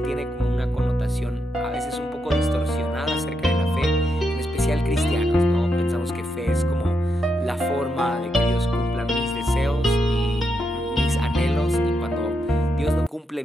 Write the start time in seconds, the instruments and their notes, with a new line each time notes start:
Already playing: fingered electric bass B1, grand piano B3, clean electric guitar F#4
0.03 grand piano B3
0.40 fingered electric bass A#1, grand piano B3
0.78 fingered electric bass B1, grand piano B3
1.55 grand piano B3 F5
1.74 grand piano F#5
1.92 grand piano B3
2.30 fingered electric bass D#2, grand piano D#3, clean electric guitar D5
2.69 grand piano A#3
3.06 grand piano D#3, clean electric guitar A#4
3.44 fingered electric bass F2, grand piano A#3, clean electric guitar C5
3.82 fingered electric bass D#2, grand piano D#3, clean electric guitar A#4
4.21 clean electric guitar G4
4.58 fingered electric bass A#1, grand piano A#3
4.96 fingered electric bass D#2, grand piano D#3, clean electric guitar F4
5.34 fingered electric bass F2, grand piano F3
5.72 grand piano C4
6.09 grand piano F3
6.47 fingered electric bass D#2, grand piano C4
6.85 fingered electric bass F2, grand piano F3
7.23 grand piano D#5
7.60 grand piano C4 F5
7.98 grand piano F3 G#5
8.35 fingered electric bass A#1, grand piano A#3, clean electric guitar D5
8.73 grand piano F4
9.09 grand piano A#3, clean electric guitar A#4
9.47 fingered electric bass C2, grand piano F4
9.84 fingered electric bass A#1, grand piano A#3, clean electric guitar G#4
10.41 clean electric guitar A#4
10.60 fingered electric bass F1, grand piano F4
10.97 fingered electric bass D2, grand piano A#3, clean electric guitar A#4
11.35 fingered electric bass D#2, grand piano F3, clean electric guitar F4
11.73 grand piano A#3
12.12 grand piano D#4
12.49 fingered electric bass D2, grand piano A#3
12.87 fingered electric bass D#2, grand piano D#4